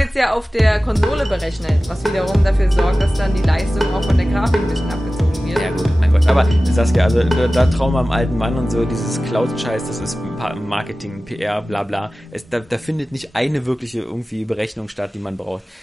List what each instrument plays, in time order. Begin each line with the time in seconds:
0.59 808-style bass A1, analog synth pad B2, kick
0.90 analog synth pad E3
0.95 kick, shaker
1.03 cross-stick
1.18 shaker
1.25 claves
1.32 analog synth pad A3 G4
1.39 analog synth pad D4, shaker
1.62 shaker
1.69 kick
1.84 shaker
2.05 cross-stick, shaker
2.27 shaker
2.35 808-style bass G1, kick
2.71 claves, shaker
2.79 cross-stick
2.93 shaker
3.00 kick, claves
3.15 shaker
3.37 shaker
3.44 kick
3.59 shaker
3.81 cross-stick, claves, shaker
4.03 claves, shaker
4.10 808-style bass A1, tine electric piano B3, kick
4.46 kick, shaker
4.54 cross-stick
4.69 shaker
4.76 claves
4.90 shaker
5.12 shaker
5.19 kick
5.34 shaker
5.56 cross-stick, shaker
5.78 shaker
5.85 808-style bass D2, kick
6.03 analog synth pad F#4
6.22 claves, shaker
6.29 tine electric piano F#3, cross-stick
6.44 shaker
6.49 tine electric piano A3, kick, claves
6.61 tine electric piano B3
6.65 shaker
6.87 shaker
6.95 tine electric piano E3, kick
7.09 shaker
7.31 cross-stick, claves, shaker
7.53 claves, shaker
7.60 808-style bass A1, analog synth pad B2, tine electric piano E3, kick
7.69 analog synth pad E3
7.77 analog synth pad A3
7.81 analog synth pad D4
7.89 analog synth pad G4